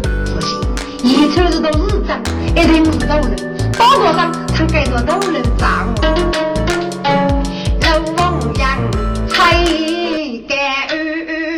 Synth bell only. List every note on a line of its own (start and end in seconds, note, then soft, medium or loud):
0.06 0.43 F#6 loud
0.43 1.12 D6 medium
1.17 2.60 D6 medium
3.02 3.78 A6 loud
3.76 4.14 G6 loud
4.14 5.11 E6 loud
5.09 5.62 D6 medium
5.62 5.76 C#6 medium
5.99 7.05 C#6 medium
8.21 8.96 D6 medium
8.94 9.32 E6 loud
9.31 10.17 G6 loud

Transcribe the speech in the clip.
仔细，一车子都是脏，一定是道路，道路上常盖多道路长。老王杨才干。